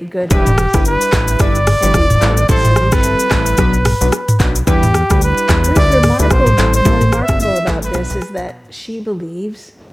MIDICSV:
0, 0, Header, 1, 5, 480
1, 0, Start_track
1, 0, Key_signature, 1, "minor"
1, 0, Tempo, 545455
1, 270, Time_signature, 4, 2, 24, 8
1, 8554, End_track
2, 0, Start_track
2, 0, Title_t, "Trumpet"
2, 0, Program_c, 0, 56
2, 281, Note_on_c, 0, 67, 98
2, 723, Note_off_c, 0, 67, 0
2, 761, Note_on_c, 0, 71, 96
2, 1203, Note_off_c, 0, 71, 0
2, 1242, Note_on_c, 0, 74, 118
2, 2161, Note_off_c, 0, 74, 0
2, 2200, Note_on_c, 0, 72, 105
2, 2581, Note_on_c, 0, 71, 100
2, 2594, Note_off_c, 0, 72, 0
2, 3876, Note_off_c, 0, 71, 0
2, 4120, Note_on_c, 0, 67, 90
2, 4562, Note_off_c, 0, 67, 0
2, 4601, Note_on_c, 0, 71, 93
2, 5043, Note_off_c, 0, 71, 0
2, 5080, Note_on_c, 0, 74, 105
2, 5428, Note_off_c, 0, 74, 0
2, 5459, Note_on_c, 0, 71, 98
2, 5561, Note_on_c, 0, 72, 100
2, 5574, Note_off_c, 0, 71, 0
2, 5935, Note_off_c, 0, 72, 0
2, 5938, Note_on_c, 0, 72, 100
2, 6360, Note_on_c, 0, 76, 107
2, 6373, Note_off_c, 0, 72, 0
2, 6515, Note_off_c, 0, 76, 0
2, 6519, Note_on_c, 0, 76, 107
2, 6813, Note_off_c, 0, 76, 0
2, 6901, Note_on_c, 0, 71, 91
2, 7681, Note_off_c, 0, 71, 0
2, 8554, End_track
3, 0, Start_track
3, 0, Title_t, "Synth keys"
3, 0, Program_c, 1, 88
3, 267, Note_on_c, 1, 55, 99
3, 269, Note_on_c, 1, 62, 90
3, 271, Note_on_c, 1, 64, 86
3, 273, Note_on_c, 1, 71, 107
3, 417, Note_off_c, 1, 55, 0
3, 418, Note_off_c, 1, 62, 0
3, 419, Note_off_c, 1, 64, 0
3, 420, Note_off_c, 1, 71, 0
3, 648, Note_on_c, 1, 55, 74
3, 649, Note_on_c, 1, 62, 65
3, 651, Note_on_c, 1, 64, 72
3, 653, Note_on_c, 1, 71, 83
3, 965, Note_off_c, 1, 55, 0
3, 966, Note_off_c, 1, 62, 0
3, 967, Note_off_c, 1, 64, 0
3, 968, Note_off_c, 1, 71, 0
3, 988, Note_on_c, 1, 55, 73
3, 990, Note_on_c, 1, 62, 70
3, 991, Note_on_c, 1, 64, 68
3, 993, Note_on_c, 1, 71, 85
3, 1213, Note_off_c, 1, 55, 0
3, 1214, Note_off_c, 1, 62, 0
3, 1215, Note_off_c, 1, 64, 0
3, 1216, Note_off_c, 1, 71, 0
3, 1229, Note_on_c, 1, 55, 88
3, 1230, Note_on_c, 1, 62, 88
3, 1232, Note_on_c, 1, 64, 83
3, 1234, Note_on_c, 1, 71, 104
3, 1377, Note_off_c, 1, 55, 0
3, 1378, Note_off_c, 1, 62, 0
3, 1379, Note_off_c, 1, 64, 0
3, 1380, Note_off_c, 1, 71, 0
3, 1608, Note_on_c, 1, 55, 75
3, 1610, Note_on_c, 1, 62, 71
3, 1611, Note_on_c, 1, 64, 70
3, 1614, Note_on_c, 1, 71, 80
3, 1721, Note_off_c, 1, 55, 0
3, 1723, Note_off_c, 1, 62, 0
3, 1723, Note_off_c, 1, 64, 0
3, 1724, Note_off_c, 1, 71, 0
3, 1947, Note_on_c, 1, 55, 76
3, 1948, Note_on_c, 1, 60, 69
3, 1951, Note_on_c, 1, 64, 68
3, 1952, Note_on_c, 1, 69, 83
3, 2097, Note_off_c, 1, 55, 0
3, 2097, Note_off_c, 1, 60, 0
3, 2098, Note_off_c, 1, 64, 0
3, 2099, Note_off_c, 1, 69, 0
3, 2187, Note_on_c, 1, 55, 91
3, 2188, Note_on_c, 1, 60, 86
3, 2190, Note_on_c, 1, 64, 89
3, 2192, Note_on_c, 1, 69, 107
3, 2336, Note_off_c, 1, 55, 0
3, 2337, Note_off_c, 1, 60, 0
3, 2338, Note_off_c, 1, 64, 0
3, 2339, Note_off_c, 1, 69, 0
3, 2567, Note_on_c, 1, 55, 77
3, 2568, Note_on_c, 1, 60, 70
3, 2570, Note_on_c, 1, 64, 69
3, 2572, Note_on_c, 1, 69, 85
3, 2885, Note_off_c, 1, 55, 0
3, 2886, Note_off_c, 1, 60, 0
3, 2886, Note_off_c, 1, 64, 0
3, 2887, Note_off_c, 1, 69, 0
3, 2909, Note_on_c, 1, 55, 77
3, 2910, Note_on_c, 1, 60, 72
3, 2912, Note_on_c, 1, 64, 70
3, 2914, Note_on_c, 1, 69, 84
3, 3134, Note_off_c, 1, 55, 0
3, 3134, Note_off_c, 1, 60, 0
3, 3135, Note_off_c, 1, 64, 0
3, 3136, Note_off_c, 1, 69, 0
3, 3148, Note_on_c, 1, 54, 93
3, 3150, Note_on_c, 1, 59, 84
3, 3152, Note_on_c, 1, 62, 89
3, 3153, Note_on_c, 1, 71, 106
3, 3297, Note_off_c, 1, 54, 0
3, 3298, Note_off_c, 1, 59, 0
3, 3299, Note_off_c, 1, 62, 0
3, 3300, Note_off_c, 1, 71, 0
3, 3527, Note_on_c, 1, 54, 77
3, 3529, Note_on_c, 1, 59, 74
3, 3531, Note_on_c, 1, 62, 72
3, 3532, Note_on_c, 1, 71, 81
3, 3641, Note_off_c, 1, 54, 0
3, 3642, Note_off_c, 1, 59, 0
3, 3643, Note_off_c, 1, 62, 0
3, 3644, Note_off_c, 1, 71, 0
3, 3868, Note_on_c, 1, 54, 75
3, 3870, Note_on_c, 1, 59, 67
3, 3872, Note_on_c, 1, 62, 72
3, 3874, Note_on_c, 1, 71, 87
3, 4017, Note_off_c, 1, 54, 0
3, 4018, Note_off_c, 1, 59, 0
3, 4019, Note_off_c, 1, 62, 0
3, 4020, Note_off_c, 1, 71, 0
3, 4108, Note_on_c, 1, 55, 93
3, 4110, Note_on_c, 1, 62, 86
3, 4111, Note_on_c, 1, 64, 88
3, 4114, Note_on_c, 1, 71, 106
3, 4257, Note_off_c, 1, 55, 0
3, 4258, Note_off_c, 1, 62, 0
3, 4259, Note_off_c, 1, 64, 0
3, 4260, Note_off_c, 1, 71, 0
3, 4488, Note_on_c, 1, 55, 79
3, 4490, Note_on_c, 1, 62, 72
3, 4492, Note_on_c, 1, 64, 67
3, 4493, Note_on_c, 1, 71, 84
3, 4805, Note_off_c, 1, 55, 0
3, 4806, Note_off_c, 1, 62, 0
3, 4807, Note_off_c, 1, 64, 0
3, 4808, Note_off_c, 1, 71, 0
3, 4828, Note_on_c, 1, 55, 74
3, 4830, Note_on_c, 1, 62, 72
3, 4832, Note_on_c, 1, 64, 73
3, 4834, Note_on_c, 1, 71, 85
3, 5053, Note_off_c, 1, 55, 0
3, 5054, Note_off_c, 1, 62, 0
3, 5055, Note_off_c, 1, 64, 0
3, 5056, Note_off_c, 1, 71, 0
3, 5069, Note_on_c, 1, 55, 92
3, 5070, Note_on_c, 1, 62, 86
3, 5072, Note_on_c, 1, 64, 87
3, 5074, Note_on_c, 1, 71, 103
3, 5218, Note_off_c, 1, 55, 0
3, 5218, Note_off_c, 1, 62, 0
3, 5219, Note_off_c, 1, 64, 0
3, 5220, Note_off_c, 1, 71, 0
3, 5449, Note_on_c, 1, 55, 81
3, 5450, Note_on_c, 1, 62, 69
3, 5452, Note_on_c, 1, 64, 71
3, 5454, Note_on_c, 1, 71, 82
3, 5562, Note_off_c, 1, 55, 0
3, 5563, Note_off_c, 1, 62, 0
3, 5564, Note_off_c, 1, 64, 0
3, 5564, Note_off_c, 1, 71, 0
3, 5789, Note_on_c, 1, 55, 79
3, 5791, Note_on_c, 1, 60, 73
3, 5793, Note_on_c, 1, 64, 68
3, 5795, Note_on_c, 1, 69, 84
3, 5938, Note_off_c, 1, 55, 0
3, 5939, Note_off_c, 1, 60, 0
3, 5939, Note_off_c, 1, 64, 0
3, 5940, Note_off_c, 1, 69, 0
3, 6029, Note_on_c, 1, 55, 97
3, 6030, Note_on_c, 1, 60, 84
3, 6032, Note_on_c, 1, 64, 89
3, 6034, Note_on_c, 1, 69, 100
3, 6178, Note_off_c, 1, 55, 0
3, 6178, Note_off_c, 1, 60, 0
3, 6179, Note_off_c, 1, 64, 0
3, 6180, Note_off_c, 1, 69, 0
3, 6408, Note_on_c, 1, 55, 73
3, 6410, Note_on_c, 1, 60, 70
3, 6411, Note_on_c, 1, 64, 69
3, 6413, Note_on_c, 1, 69, 82
3, 6725, Note_off_c, 1, 55, 0
3, 6726, Note_off_c, 1, 60, 0
3, 6727, Note_off_c, 1, 64, 0
3, 6728, Note_off_c, 1, 69, 0
3, 6749, Note_on_c, 1, 55, 80
3, 6751, Note_on_c, 1, 60, 69
3, 6752, Note_on_c, 1, 64, 70
3, 6754, Note_on_c, 1, 69, 82
3, 6974, Note_off_c, 1, 55, 0
3, 6974, Note_off_c, 1, 60, 0
3, 6975, Note_off_c, 1, 64, 0
3, 6976, Note_off_c, 1, 69, 0
3, 6990, Note_on_c, 1, 54, 90
3, 6992, Note_on_c, 1, 59, 88
3, 6994, Note_on_c, 1, 62, 83
3, 6995, Note_on_c, 1, 71, 102
3, 7138, Note_off_c, 1, 54, 0
3, 7139, Note_off_c, 1, 59, 0
3, 7140, Note_off_c, 1, 62, 0
3, 7141, Note_off_c, 1, 71, 0
3, 7368, Note_on_c, 1, 54, 76
3, 7370, Note_on_c, 1, 59, 71
3, 7372, Note_on_c, 1, 62, 72
3, 7374, Note_on_c, 1, 71, 87
3, 7482, Note_off_c, 1, 54, 0
3, 7483, Note_off_c, 1, 59, 0
3, 7483, Note_off_c, 1, 62, 0
3, 7485, Note_off_c, 1, 71, 0
3, 7709, Note_on_c, 1, 54, 74
3, 7711, Note_on_c, 1, 59, 70
3, 7713, Note_on_c, 1, 62, 69
3, 7714, Note_on_c, 1, 71, 88
3, 7858, Note_off_c, 1, 54, 0
3, 7859, Note_off_c, 1, 59, 0
3, 7860, Note_off_c, 1, 62, 0
3, 7860, Note_off_c, 1, 71, 0
3, 8554, End_track
4, 0, Start_track
4, 0, Title_t, "Analog synth bass"
4, 0, Program_c, 2, 38
4, 271, Note_on_c, 2, 28, 127
4, 592, Note_off_c, 2, 28, 0
4, 651, Note_on_c, 2, 31, 100
4, 854, Note_off_c, 2, 31, 0
4, 991, Note_on_c, 2, 33, 99
4, 1194, Note_off_c, 2, 33, 0
4, 1229, Note_on_c, 2, 31, 96
4, 1551, Note_off_c, 2, 31, 0
4, 1610, Note_on_c, 2, 31, 96
4, 1695, Note_off_c, 2, 31, 0
4, 1709, Note_on_c, 2, 28, 102
4, 1913, Note_off_c, 2, 28, 0
4, 1951, Note_on_c, 2, 33, 105
4, 2154, Note_off_c, 2, 33, 0
4, 2191, Note_on_c, 2, 33, 121
4, 2571, Note_on_c, 2, 31, 93
4, 2585, Note_off_c, 2, 33, 0
4, 2774, Note_off_c, 2, 31, 0
4, 2913, Note_on_c, 2, 33, 91
4, 3115, Note_off_c, 2, 33, 0
4, 3149, Note_on_c, 2, 35, 100
4, 3471, Note_off_c, 2, 35, 0
4, 3530, Note_on_c, 2, 35, 86
4, 3615, Note_off_c, 2, 35, 0
4, 3871, Note_on_c, 2, 35, 94
4, 4074, Note_off_c, 2, 35, 0
4, 4111, Note_on_c, 2, 40, 113
4, 4432, Note_off_c, 2, 40, 0
4, 4492, Note_on_c, 2, 38, 92
4, 4694, Note_off_c, 2, 38, 0
4, 4832, Note_on_c, 2, 40, 103
4, 5035, Note_off_c, 2, 40, 0
4, 5069, Note_on_c, 2, 38, 87
4, 5391, Note_off_c, 2, 38, 0
4, 5450, Note_on_c, 2, 38, 85
4, 5535, Note_off_c, 2, 38, 0
4, 5549, Note_on_c, 2, 35, 99
4, 5753, Note_off_c, 2, 35, 0
4, 5791, Note_on_c, 2, 33, 98
4, 5994, Note_off_c, 2, 33, 0
4, 6031, Note_on_c, 2, 33, 120
4, 6352, Note_off_c, 2, 33, 0
4, 6412, Note_on_c, 2, 31, 87
4, 6614, Note_off_c, 2, 31, 0
4, 6752, Note_on_c, 2, 33, 88
4, 6955, Note_off_c, 2, 33, 0
4, 6991, Note_on_c, 2, 35, 103
4, 7108, Note_off_c, 2, 35, 0
4, 7130, Note_on_c, 2, 35, 90
4, 7215, Note_off_c, 2, 35, 0
4, 7370, Note_on_c, 2, 35, 89
4, 7455, Note_off_c, 2, 35, 0
4, 7471, Note_on_c, 2, 47, 103
4, 7674, Note_off_c, 2, 47, 0
4, 7710, Note_on_c, 2, 35, 97
4, 7828, Note_off_c, 2, 35, 0
4, 8554, End_track
5, 0, Start_track
5, 0, Title_t, "Drums"
5, 270, Note_on_c, 9, 82, 96
5, 271, Note_on_c, 9, 36, 112
5, 358, Note_off_c, 9, 82, 0
5, 359, Note_off_c, 9, 36, 0
5, 410, Note_on_c, 9, 82, 55
5, 412, Note_on_c, 9, 45, 104
5, 498, Note_off_c, 9, 82, 0
5, 500, Note_off_c, 9, 45, 0
5, 509, Note_on_c, 9, 37, 97
5, 510, Note_on_c, 9, 82, 58
5, 597, Note_off_c, 9, 37, 0
5, 598, Note_off_c, 9, 82, 0
5, 648, Note_on_c, 9, 82, 88
5, 651, Note_on_c, 9, 36, 97
5, 654, Note_on_c, 9, 37, 97
5, 736, Note_off_c, 9, 82, 0
5, 739, Note_off_c, 9, 36, 0
5, 742, Note_off_c, 9, 37, 0
5, 749, Note_on_c, 9, 82, 85
5, 837, Note_off_c, 9, 82, 0
5, 890, Note_on_c, 9, 82, 59
5, 978, Note_off_c, 9, 82, 0
5, 990, Note_on_c, 9, 37, 100
5, 990, Note_on_c, 9, 39, 110
5, 991, Note_on_c, 9, 82, 61
5, 992, Note_on_c, 9, 36, 91
5, 1078, Note_off_c, 9, 37, 0
5, 1078, Note_off_c, 9, 39, 0
5, 1079, Note_off_c, 9, 82, 0
5, 1080, Note_off_c, 9, 36, 0
5, 1125, Note_on_c, 9, 82, 106
5, 1213, Note_off_c, 9, 82, 0
5, 1225, Note_on_c, 9, 82, 86
5, 1228, Note_on_c, 9, 36, 90
5, 1233, Note_on_c, 9, 37, 99
5, 1313, Note_off_c, 9, 82, 0
5, 1316, Note_off_c, 9, 36, 0
5, 1321, Note_off_c, 9, 37, 0
5, 1365, Note_on_c, 9, 82, 50
5, 1453, Note_off_c, 9, 82, 0
5, 1469, Note_on_c, 9, 46, 55
5, 1469, Note_on_c, 9, 82, 53
5, 1471, Note_on_c, 9, 37, 100
5, 1472, Note_on_c, 9, 45, 62
5, 1557, Note_off_c, 9, 46, 0
5, 1557, Note_off_c, 9, 82, 0
5, 1559, Note_off_c, 9, 37, 0
5, 1560, Note_off_c, 9, 45, 0
5, 1609, Note_on_c, 9, 82, 103
5, 1697, Note_off_c, 9, 82, 0
5, 1708, Note_on_c, 9, 37, 102
5, 1709, Note_on_c, 9, 36, 103
5, 1709, Note_on_c, 9, 82, 79
5, 1796, Note_off_c, 9, 37, 0
5, 1797, Note_off_c, 9, 36, 0
5, 1797, Note_off_c, 9, 82, 0
5, 1849, Note_on_c, 9, 45, 99
5, 1850, Note_on_c, 9, 82, 59
5, 1937, Note_off_c, 9, 45, 0
5, 1938, Note_off_c, 9, 82, 0
5, 1950, Note_on_c, 9, 82, 55
5, 1953, Note_on_c, 9, 39, 84
5, 2038, Note_off_c, 9, 82, 0
5, 2041, Note_off_c, 9, 39, 0
5, 2087, Note_on_c, 9, 82, 93
5, 2175, Note_off_c, 9, 82, 0
5, 2190, Note_on_c, 9, 82, 90
5, 2191, Note_on_c, 9, 36, 118
5, 2278, Note_off_c, 9, 82, 0
5, 2279, Note_off_c, 9, 36, 0
5, 2329, Note_on_c, 9, 82, 56
5, 2331, Note_on_c, 9, 45, 98
5, 2417, Note_off_c, 9, 82, 0
5, 2419, Note_off_c, 9, 45, 0
5, 2429, Note_on_c, 9, 37, 96
5, 2430, Note_on_c, 9, 82, 57
5, 2517, Note_off_c, 9, 37, 0
5, 2518, Note_off_c, 9, 82, 0
5, 2569, Note_on_c, 9, 82, 92
5, 2572, Note_on_c, 9, 36, 90
5, 2574, Note_on_c, 9, 37, 97
5, 2657, Note_off_c, 9, 82, 0
5, 2660, Note_off_c, 9, 36, 0
5, 2662, Note_off_c, 9, 37, 0
5, 2669, Note_on_c, 9, 82, 84
5, 2757, Note_off_c, 9, 82, 0
5, 2811, Note_on_c, 9, 82, 59
5, 2899, Note_off_c, 9, 82, 0
5, 2912, Note_on_c, 9, 36, 91
5, 2912, Note_on_c, 9, 37, 108
5, 2912, Note_on_c, 9, 39, 104
5, 2913, Note_on_c, 9, 82, 64
5, 3000, Note_off_c, 9, 36, 0
5, 3000, Note_off_c, 9, 37, 0
5, 3000, Note_off_c, 9, 39, 0
5, 3001, Note_off_c, 9, 82, 0
5, 3046, Note_on_c, 9, 82, 105
5, 3134, Note_off_c, 9, 82, 0
5, 3146, Note_on_c, 9, 82, 85
5, 3149, Note_on_c, 9, 36, 91
5, 3154, Note_on_c, 9, 37, 102
5, 3234, Note_off_c, 9, 82, 0
5, 3237, Note_off_c, 9, 36, 0
5, 3242, Note_off_c, 9, 37, 0
5, 3287, Note_on_c, 9, 82, 50
5, 3375, Note_off_c, 9, 82, 0
5, 3389, Note_on_c, 9, 46, 58
5, 3389, Note_on_c, 9, 82, 53
5, 3392, Note_on_c, 9, 37, 101
5, 3393, Note_on_c, 9, 45, 63
5, 3477, Note_off_c, 9, 46, 0
5, 3477, Note_off_c, 9, 82, 0
5, 3480, Note_off_c, 9, 37, 0
5, 3481, Note_off_c, 9, 45, 0
5, 3530, Note_on_c, 9, 82, 98
5, 3618, Note_off_c, 9, 82, 0
5, 3629, Note_on_c, 9, 37, 97
5, 3629, Note_on_c, 9, 82, 76
5, 3717, Note_off_c, 9, 37, 0
5, 3717, Note_off_c, 9, 82, 0
5, 3770, Note_on_c, 9, 45, 93
5, 3771, Note_on_c, 9, 82, 60
5, 3858, Note_off_c, 9, 45, 0
5, 3859, Note_off_c, 9, 82, 0
5, 3871, Note_on_c, 9, 36, 96
5, 3871, Note_on_c, 9, 82, 55
5, 3874, Note_on_c, 9, 39, 84
5, 3959, Note_off_c, 9, 36, 0
5, 3959, Note_off_c, 9, 82, 0
5, 3962, Note_off_c, 9, 39, 0
5, 4008, Note_on_c, 9, 82, 93
5, 4096, Note_off_c, 9, 82, 0
5, 4111, Note_on_c, 9, 36, 117
5, 4111, Note_on_c, 9, 82, 90
5, 4199, Note_off_c, 9, 36, 0
5, 4199, Note_off_c, 9, 82, 0
5, 4251, Note_on_c, 9, 82, 56
5, 4253, Note_on_c, 9, 45, 106
5, 4339, Note_off_c, 9, 82, 0
5, 4341, Note_off_c, 9, 45, 0
5, 4350, Note_on_c, 9, 37, 102
5, 4351, Note_on_c, 9, 82, 58
5, 4438, Note_off_c, 9, 37, 0
5, 4439, Note_off_c, 9, 82, 0
5, 4489, Note_on_c, 9, 82, 86
5, 4492, Note_on_c, 9, 36, 97
5, 4495, Note_on_c, 9, 37, 99
5, 4577, Note_off_c, 9, 82, 0
5, 4580, Note_off_c, 9, 36, 0
5, 4583, Note_off_c, 9, 37, 0
5, 4590, Note_on_c, 9, 82, 85
5, 4678, Note_off_c, 9, 82, 0
5, 4731, Note_on_c, 9, 82, 59
5, 4819, Note_off_c, 9, 82, 0
5, 4832, Note_on_c, 9, 36, 89
5, 4832, Note_on_c, 9, 37, 103
5, 4832, Note_on_c, 9, 39, 105
5, 4833, Note_on_c, 9, 82, 64
5, 4920, Note_off_c, 9, 36, 0
5, 4920, Note_off_c, 9, 37, 0
5, 4920, Note_off_c, 9, 39, 0
5, 4921, Note_off_c, 9, 82, 0
5, 4966, Note_on_c, 9, 82, 107
5, 5054, Note_off_c, 9, 82, 0
5, 5066, Note_on_c, 9, 82, 86
5, 5069, Note_on_c, 9, 36, 96
5, 5074, Note_on_c, 9, 37, 94
5, 5154, Note_off_c, 9, 82, 0
5, 5157, Note_off_c, 9, 36, 0
5, 5162, Note_off_c, 9, 37, 0
5, 5206, Note_on_c, 9, 82, 50
5, 5294, Note_off_c, 9, 82, 0
5, 5309, Note_on_c, 9, 46, 55
5, 5309, Note_on_c, 9, 82, 57
5, 5311, Note_on_c, 9, 37, 96
5, 5312, Note_on_c, 9, 45, 61
5, 5397, Note_off_c, 9, 46, 0
5, 5397, Note_off_c, 9, 82, 0
5, 5399, Note_off_c, 9, 37, 0
5, 5400, Note_off_c, 9, 45, 0
5, 5450, Note_on_c, 9, 82, 98
5, 5538, Note_off_c, 9, 82, 0
5, 5549, Note_on_c, 9, 36, 108
5, 5549, Note_on_c, 9, 37, 105
5, 5549, Note_on_c, 9, 82, 80
5, 5637, Note_off_c, 9, 36, 0
5, 5637, Note_off_c, 9, 37, 0
5, 5637, Note_off_c, 9, 82, 0
5, 5689, Note_on_c, 9, 45, 94
5, 5691, Note_on_c, 9, 82, 60
5, 5777, Note_off_c, 9, 45, 0
5, 5779, Note_off_c, 9, 82, 0
5, 5790, Note_on_c, 9, 82, 54
5, 5793, Note_on_c, 9, 39, 87
5, 5878, Note_off_c, 9, 82, 0
5, 5881, Note_off_c, 9, 39, 0
5, 5927, Note_on_c, 9, 82, 93
5, 6015, Note_off_c, 9, 82, 0
5, 6031, Note_on_c, 9, 36, 117
5, 6031, Note_on_c, 9, 82, 88
5, 6119, Note_off_c, 9, 36, 0
5, 6119, Note_off_c, 9, 82, 0
5, 6170, Note_on_c, 9, 82, 56
5, 6172, Note_on_c, 9, 45, 104
5, 6258, Note_off_c, 9, 82, 0
5, 6260, Note_off_c, 9, 45, 0
5, 6269, Note_on_c, 9, 37, 100
5, 6271, Note_on_c, 9, 82, 57
5, 6357, Note_off_c, 9, 37, 0
5, 6359, Note_off_c, 9, 82, 0
5, 6409, Note_on_c, 9, 82, 93
5, 6412, Note_on_c, 9, 36, 96
5, 6414, Note_on_c, 9, 37, 101
5, 6497, Note_off_c, 9, 82, 0
5, 6500, Note_off_c, 9, 36, 0
5, 6502, Note_off_c, 9, 37, 0
5, 6510, Note_on_c, 9, 82, 81
5, 6598, Note_off_c, 9, 82, 0
5, 6652, Note_on_c, 9, 82, 60
5, 6740, Note_off_c, 9, 82, 0
5, 6753, Note_on_c, 9, 36, 92
5, 6753, Note_on_c, 9, 37, 107
5, 6753, Note_on_c, 9, 39, 102
5, 6753, Note_on_c, 9, 82, 63
5, 6841, Note_off_c, 9, 36, 0
5, 6841, Note_off_c, 9, 37, 0
5, 6841, Note_off_c, 9, 39, 0
5, 6841, Note_off_c, 9, 82, 0
5, 6886, Note_on_c, 9, 82, 111
5, 6974, Note_off_c, 9, 82, 0
5, 6986, Note_on_c, 9, 82, 83
5, 6994, Note_on_c, 9, 37, 100
5, 7074, Note_off_c, 9, 82, 0
5, 7082, Note_off_c, 9, 37, 0
5, 7126, Note_on_c, 9, 82, 54
5, 7214, Note_off_c, 9, 82, 0
5, 7229, Note_on_c, 9, 82, 54
5, 7231, Note_on_c, 9, 37, 101
5, 7317, Note_off_c, 9, 82, 0
5, 7319, Note_off_c, 9, 37, 0
5, 7369, Note_on_c, 9, 82, 101
5, 7457, Note_off_c, 9, 82, 0
5, 7469, Note_on_c, 9, 37, 101
5, 7469, Note_on_c, 9, 82, 80
5, 7557, Note_off_c, 9, 37, 0
5, 7557, Note_off_c, 9, 82, 0
5, 7609, Note_on_c, 9, 45, 91
5, 7611, Note_on_c, 9, 82, 60
5, 7697, Note_off_c, 9, 45, 0
5, 7699, Note_off_c, 9, 82, 0
5, 7711, Note_on_c, 9, 82, 56
5, 7713, Note_on_c, 9, 39, 86
5, 7799, Note_off_c, 9, 82, 0
5, 7801, Note_off_c, 9, 39, 0
5, 7847, Note_on_c, 9, 82, 95
5, 7935, Note_off_c, 9, 82, 0
5, 8554, End_track
0, 0, End_of_file